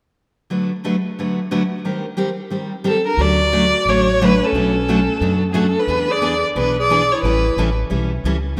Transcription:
0.50 0.70 D3 soft
0.50 0.70 F#3 soft
0.50 0.71 A3 soft
0.50 0.71 D4 soft
0.50 0.71 F#4 soft
0.50 0.71 B4 medium
0.84 0.94 D3 medium
0.84 0.95 F#3 medium
0.84 0.95 A3 medium
0.84 0.95 D4 medium
0.84 0.95 F#4 medium
0.84 0.95 B4 medium
1.19 1.38 D3 medium
1.19 1.38 F#3 soft
1.19 1.39 A3 soft
1.19 1.39 D4 soft
1.19 1.39 F#4 soft
1.19 1.39 B4 soft
1.51 1.62 D3 medium
1.51 1.62 F#3 medium
1.51 1.62 A3 medium
1.51 1.62 D4 medium
1.51 1.62 F#4 medium
1.51 1.62 B4 medium
1.85 2.05 D#3 soft
1.85 2.05 G3 soft
1.85 2.05 C4 soft
1.85 2.05 G4 soft
1.85 2.05 A#4 medium
2.17 2.29 D#3 medium
2.17 2.28 G3 medium
2.17 2.29 C4 medium
2.17 2.29 G4 medium
2.17 2.29 A#4 medium
2.50 2.71 D#3 medium
2.50 2.72 G3 medium
2.50 2.72 C4 medium
2.50 2.72 G4 soft
2.50 2.72 A#4 medium
2.84 2.96 D#3 medium
2.84 2.96 G3 medium
2.84 2.96 C4 medium
2.84 3.04 C4 medium
2.84 2.96 G4 medium
2.84 3.05 A4 medium
2.84 2.96 A#4 medium
3.04 3.19 D4 medium
3.04 3.23 A#4 medium
3.17 3.72 D2 medium
3.17 3.39 D3 soft
3.17 3.40 F#3 soft
3.17 3.40 A3 medium
3.17 3.40 C#4 medium
3.17 3.88 F#4 medium
3.17 3.39 F#4 soft
3.22 3.91 D5 medium
3.52 3.63 D3 medium
3.52 3.64 F#3 medium
3.52 3.64 A3 medium
3.52 3.64 C#4 medium
3.52 3.64 F#4 medium
3.85 4.40 A1 medium
3.85 4.08 D3 soft
3.85 4.08 F#3 soft
3.85 4.08 A3 medium
3.85 4.08 C#4 medium
3.85 4.25 F#4 medium
3.85 4.08 F#4 medium
3.85 4.26 C#5 medium
4.21 4.32 D3 medium
4.21 4.32 F#3 medium
4.21 4.32 A3 medium
4.21 4.32 C#4 medium
4.21 4.44 D4 medium
4.21 4.32 F#4 medium
4.21 4.46 B4 medium
4.43 5.43 C#4 medium
4.43 5.44 A4 medium
4.52 5.07 B1 medium
4.52 4.75 B2 medium
4.52 4.75 F#3 soft
4.52 4.75 A3 medium
4.52 4.75 D4 medium
4.52 4.75 F#4 medium
4.88 4.99 B2 medium
4.88 4.99 F#3 medium
4.88 4.99 A3 medium
4.88 5.00 D4 medium
4.88 4.99 F#4 medium
5.21 5.75 F#2 medium
5.21 5.42 B2 medium
5.21 5.42 F#3 medium
5.21 5.42 A3 soft
5.21 5.42 D4 medium
5.21 5.42 F#4 medium
5.50 5.57 B3 soft
5.50 5.60 G#4 medium
5.54 5.65 B2 medium
5.54 5.66 F#3 medium
5.54 5.65 A3 medium
5.54 5.78 C#4 medium
5.54 5.66 D4 medium
5.54 5.66 F#4 medium
5.59 5.81 A4 medium
5.77 6.11 D4 medium
5.77 6.13 B4 medium
5.87 6.42 E2 medium
5.87 6.09 E3 medium
5.87 6.09 B3 medium
5.87 6.09 D4 medium
5.87 6.10 G#4 medium
6.10 6.43 G#4 medium
6.10 6.44 D5 medium
6.22 6.33 E3 medium
6.22 6.33 B3 medium
6.22 6.33 D4 medium
6.22 6.33 G#4 medium
6.56 7.10 B1 medium
6.56 6.76 E3 medium
6.56 6.77 B3 medium
6.56 6.76 D4 medium
6.56 6.78 D4 medium
6.56 6.77 G#4 medium
6.56 6.78 B4 medium
6.79 7.15 G#4 medium
6.79 7.13 D5 medium
6.90 7.01 E3 medium
6.90 7.01 B3 medium
6.90 7.01 D4 medium
6.90 7.01 G#4 medium
7.12 7.23 E4 medium
7.12 7.23 C#5 medium
7.23 7.50 A1 medium
7.23 7.45 E3 medium
7.23 7.45 G3 soft
7.23 7.45 C#4 medium
7.23 7.74 E4 medium
7.23 7.45 E4 medium
7.23 7.45 A4 medium
7.23 7.74 B4 medium
7.57 7.86 A1 medium
7.57 7.68 E3 medium
7.57 7.69 G3 medium
7.57 7.69 C#4 medium
7.57 7.69 E4 medium
7.57 7.69 A4 medium
7.90 8.19 B1 medium
7.90 8.11 E3 soft
7.90 8.11 G3 medium
7.90 8.11 C#4 medium
7.90 8.11 E4 medium
7.90 8.11 A4 medium
8.24 8.53 C#2 medium
8.24 8.36 E3 medium
8.24 8.36 G3 medium
8.24 8.36 C#4 medium
8.24 8.36 E4 medium
8.24 8.36 A4 medium

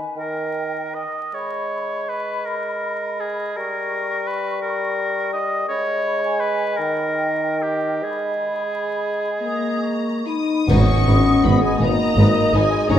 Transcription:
0.00 0.16 G#5 soft
0.16 1.00 D#3 soft
0.16 0.96 A#4 medium
0.16 1.02 G5 soft
0.94 1.36 D#5 medium
1.34 3.58 G#3 soft
1.34 2.10 C#5 medium
1.34 3.53 B5 soft
2.09 2.47 B4 medium
2.46 3.21 A#4 medium
3.20 3.58 G#4 medium
3.56 5.67 G3 soft
3.56 4.29 A#4 medium
3.56 5.38 C#6 soft
4.27 4.61 B4 medium
4.62 5.31 A#4 medium
5.33 5.68 D#5 medium
5.67 6.76 G#3 medium
5.67 6.41 C#5 medium
5.67 6.19 B5 medium
6.23 6.80 G#5 medium
6.40 6.78 B4 medium
6.77 8.04 D#3 medium
6.77 7.64 A#4 medium
6.81 8.05 G5 soft
7.62 8.06 G4 medium
8.03 10.33 G#3 soft
8.03 10.27 G#4 medium
8.03 9.31 B5 soft
9.41 10.24 A#3 medium
9.41 10.24 A#5 medium
9.41 9.82 D#6 soft
9.83 10.27 C#6 soft
10.26 10.67 D#4 medium
10.26 10.67 B5 soft
10.26 10.69 D#6 medium
10.67 10.76 G#1 medium
10.67 10.84 G#1 medium
10.67 11.77 G#2 medium
10.67 10.76 G#2 medium
10.67 11.76 B3 medium
10.67 11.43 C#4 medium
10.67 10.78 D#4 medium
10.67 10.78 B4 medium
10.67 11.77 D#5 medium
10.67 11.44 C#6 medium
10.67 11.77 D#6 medium
10.67 concert bass drum medium
10.67 crash medium
11.06 11.14 G#1 medium
11.06 11.22 G#1 medium
11.06 11.15 G#2 medium
11.06 11.16 D#4 soft
11.06 11.16 B4 medium
11.43 11.52 G#1 medium
11.43 11.59 G#1 medium
11.43 11.51 G#2 medium
11.43 11.63 B3 medium
11.43 11.52 D#4 medium
11.43 11.52 B4 soft
11.43 11.63 B5 medium
11.61 11.80 G#3 medium
11.61 11.81 G#5 medium
11.79 11.87 G#1 medium
11.79 11.96 G#1 medium
11.79 11.89 G#2 medium
11.79 12.53 A#3 medium
11.79 12.87 D#4 medium
11.79 11.89 D#4 soft
11.79 11.90 B4 medium
11.79 12.98 D#5 medium
11.79 12.87 D#5 medium
11.79 12.54 A#5 loud
11.79 12.58 D#6 medium
12.15 12.23 G#1 medium
12.15 12.32 G#1 medium
12.15 12.25 G#2 medium
12.20 12.28 D#4 medium
12.20 12.28 B4 medium
12.52 12.60 G#1 medium
12.52 12.68 G#1 medium
12.52 12.61 G#2 medium
12.52 12.90 G#3 medium
12.52 12.62 D#4 medium
12.52 12.62 B4 medium
12.52 12.90 G#5 loud
12.89 12.97 G1 medium
12.89 12.98 G1 medium
12.89 12.97 G2 medium
12.89 12.98 A#3 medium
12.89 12.98 C#4 medium
12.89 12.98 D#4 medium
12.89 12.98 C#5 medium
12.89 12.98 A#5 loud
12.89 12.98 D#6 medium

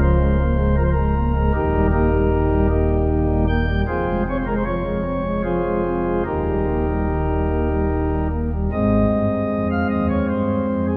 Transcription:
0.00 1.50 C#1 medium
0.00 1.50 C#2 medium
0.00 0.18 F3 medium
0.00 0.75 C5 loud
0.20 0.37 G#3 medium
0.40 0.56 A#3 medium
0.58 0.75 G#3 medium
0.77 0.94 F3 medium
0.77 0.83 A#4 loud
0.84 0.90 C5 loud
0.91 1.52 A#4 loud
0.97 1.14 G#3 medium
1.16 1.33 A#3 medium
1.35 1.51 G#3 medium
1.54 3.82 D#1 loud
1.54 3.82 D#2 medium
1.54 1.87 D#4 medium
1.54 1.87 G4 loud
1.54 1.87 A#4 loud
1.73 1.91 G3 medium
1.92 2.10 A#3 medium
1.92 2.67 D#4 medium
1.92 2.67 G4 loud
1.92 2.67 A#4 loud
2.12 2.29 G3 medium
2.31 2.48 D#3 medium
2.50 2.67 G3 medium
2.69 3.45 A#3 medium
2.69 3.45 D#4 medium
2.69 3.45 G4 loud
2.89 3.06 G3 medium
3.08 3.26 D#3 medium
3.28 3.45 G3 medium
3.48 3.65 A#3 medium
3.48 3.81 G5 loud
3.67 3.84 G3 medium
3.87 6.22 F1 medium
3.87 6.22 F2 medium
3.87 4.23 F4 medium
3.87 4.23 G#4 medium
3.87 4.23 C5 loud
4.07 4.24 G#3 medium
4.27 4.44 C4 medium
4.27 4.37 C#5 loud
4.38 4.46 C5 loud
4.46 4.63 G#3 medium
4.46 4.54 A#4 loud
4.56 4.64 C5 loud
4.65 4.82 F3 medium
4.65 5.42 C#5 loud
4.85 5.02 G#3 medium
5.04 5.22 C4 medium
5.25 5.42 G#3 medium
5.44 5.62 F3 medium
5.44 6.23 F4 medium
5.44 6.23 G#4 medium
5.44 6.23 C5 medium
5.64 5.82 G#3 medium
5.84 6.02 C4 medium
6.05 6.22 G#3 medium
6.25 8.68 D#1 medium
6.25 8.68 D#2 medium
6.25 8.28 D#4 medium
6.25 8.28 G4 medium
6.25 8.27 A#4 medium
6.46 6.65 G3 soft
6.66 6.85 A#3 medium
6.88 7.07 G3 medium
7.08 7.27 D#3 medium
7.30 7.48 G3 medium
7.50 7.68 A#3 medium
7.70 7.88 G3 medium
7.90 8.09 D#3 soft
8.12 8.30 G3 soft
8.33 8.50 A#3 medium
8.53 8.69 G3 medium
8.72 9.06 G#1 medium
8.72 9.06 G#2 medium
8.72 10.96 G#3 soft
8.72 10.96 C4 medium
8.72 9.67 D#5 loud
9.12 9.45 G2 medium
9.52 9.84 F2 medium
9.71 9.87 F5 medium
9.90 10.23 D#2 medium
9.90 10.06 D#5 medium
10.10 10.26 C#5 medium
10.29 10.62 G2 medium
10.29 10.86 C5 medium
10.67 10.96 F2 medium
10.87 10.96 G#4 medium

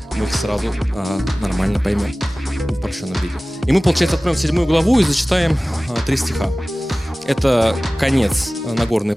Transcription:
0.00 5.46 C#3 medium
0.00 1.71 A#3 medium
0.00 5.46 E4 medium
0.00 closed hi-hat medium
0.11 0.33 B1 loud
0.11 open hi-hat loud
0.11 shaker medium
0.25 0.31 G4 medium
0.25 closed hi-hat medium
0.25 shaker soft
0.35 0.57 A#1 medium
0.35 0.44 G4 medium
0.35 kick loud
0.35 clap loud
0.35 shaker soft
0.58 0.93 A#1 loud
0.58 open hi-hat loud
0.58 shaker medium
0.72 closed hi-hat medium
0.72 shaker soft
0.81 kick loud
0.81 shaker soft
0.96 1.02 D#4 medium
0.96 closed hi-hat soft
1.05 1.14 D#4 medium
1.05 open hi-hat loud
1.05 shaker medium
1.19 1.40 A#1 loud
1.19 closed hi-hat medium
1.19 shaker soft
1.28 kick loud
1.28 clap loud
1.28 shaker soft
1.42 1.64 G#1 medium
1.42 clap soft
1.42 closed hi-hat medium
1.52 open hi-hat loud
1.52 shaker medium
1.66 1.74 A#1 loud
1.66 closed hi-hat medium
1.66 shaker soft
1.75 2.11 C#2 loud
1.75 5.46 G#3 medium
1.75 kick loud
1.75 shaker soft
1.89 closed hi-hat medium
1.99 open hi-hat loud
1.99 shaker medium
2.13 closed hi-hat medium
2.13 shaker soft
2.22 kick loud
2.22 clap loud
2.22 shaker soft
2.36 2.57 C#2 loud
2.45 open hi-hat loud
2.45 shaker medium
2.60 2.81 C#2 loud
2.60 2.66 B4 medium
2.60 closed hi-hat medium
2.60 shaker soft
2.69 2.78 B4 medium
2.69 kick loud
2.69 shaker soft
2.83 2.91 C#2 loud
2.92 open hi-hat loud
2.92 shaker medium
3.07 closed hi-hat medium
3.07 shaker soft
3.16 3.38 C#2 loud
3.16 kick loud
3.16 clap loud
3.16 shaker soft
3.30 closed hi-hat medium
3.39 open hi-hat loud
3.39 shaker medium
3.53 closed hi-hat medium
3.53 shaker soft
3.63 kick loud
3.63 shaker soft
3.77 closed hi-hat medium
3.86 4.08 D#2 medium
3.86 open hi-hat loud
3.86 shaker medium
4.00 4.06 C#5 medium
4.00 closed hi-hat medium
4.00 shaker soft
4.10 4.32 C#2 loud
4.10 4.19 C#5 medium
4.10 kick loud
4.10 clap loud
4.10 shaker soft
4.33 4.68 C#2 loud
4.33 open hi-hat loud
4.33 shaker medium
4.47 4.80 D#5 medium
4.47 closed hi-hat medium
4.47 shaker soft
4.56 kick loud
4.56 shaker soft
4.71 4.78 C#2 loud
4.80 4.92 C#2 loud
4.80 open hi-hat loud
4.80 shaker medium
4.94 5.39 B1 loud
4.94 closed hi-hat medium
4.94 shaker soft
5.03 kick loud
5.03 clap loud
5.03 shaker soft
5.17 closed hi-hat medium
5.27 open hi-hat loud
5.27 shaker medium
5.41 5.49 C#2 loud
5.41 closed hi-hat medium
5.41 shaker soft
5.50 5.86 D#2 loud
5.50 8.90 D#3 medium
5.50 8.90 A#3 medium
5.50 8.90 G4 medium
5.50 kick loud
5.50 shaker soft
5.64 closed hi-hat medium
5.74 open hi-hat medium
5.74 shaker medium
5.88 closed hi-hat medium
5.88 shaker soft
5.97 kick loud
5.97 clap loud
5.97 shaker soft
6.11 6.32 D#2 loud
6.20 open hi-hat loud
6.20 shaker medium
6.35 6.56 D#2 loud
6.35 6.41 A#4 medium
6.35 closed hi-hat medium
6.35 shaker soft
6.44 6.53 A#4 medium
6.44 kick loud
6.44 shaker soft
6.58 6.66 D#2 loud
6.67 6.76 G4 medium
6.67 open hi-hat loud
6.67 shaker medium
6.82 6.87 G4 medium
6.82 closed hi-hat medium
6.82 shaker soft
6.91 7.13 D#2 loud
6.91 kick loud
6.91 clap loud
6.91 shaker soft
7.05 closed hi-hat medium
7.14 open hi-hat loud
7.14 shaker medium
7.28 closed hi-hat medium
7.28 shaker soft
7.38 kick loud
7.38 shaker soft
7.52 closed hi-hat medium
7.61 7.83 E2 loud
7.61 open hi-hat loud
7.61 shaker medium
7.75 7.81 G4 medium
7.75 closed hi-hat medium
7.75 shaker soft
7.85 8.07 D#2 loud
7.85 7.94 G4 medium
7.85 kick loud
7.85 clap loud
7.85 shaker soft
7.99 closed hi-hat soft
8.08 8.43 D#2 loud
8.08 open hi-hat loud
8.08 shaker medium
8.22 closed hi-hat medium
8.22 shaker soft
8.31 kick loud
8.31 shaker soft
8.46 8.52 D#4 medium
8.46 closed hi-hat soft
8.55 8.64 D#4 medium
8.55 open hi-hat loud
8.55 shaker medium
8.69 closed hi-hat medium
8.69 shaker soft
8.78 kick loud
8.78 clap loud
8.78 high tom medium
8.78 shaker soft

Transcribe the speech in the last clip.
мы их сразу а, нормально поймем в упрощенном виде. И мы, получается, откроем седьмую главу и зачитаем три стиха. Это конец Нагорной